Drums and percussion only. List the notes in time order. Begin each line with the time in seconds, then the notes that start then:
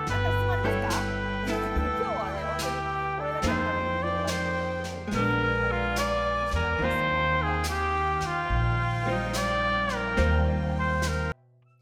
0.07 brush sweep, snare
0.90 snare, hi-hat pedal
1.47 snare
1.74 brush sweep
2.59 snare, hi-hat pedal
3.42 brush sweep, snare
4.27 snare, hi-hat pedal
4.84 snare
5.11 brush sweep, snare
5.96 snare, hi-hat pedal
6.51 snare
6.79 brush sweep
7.64 snare, hi-hat pedal
8.21 snare
8.49 brush sweep
9.33 snare, hi-hat pedal
9.89 snare
10.17 brush sweep, snare
11.02 snare, hi-hat pedal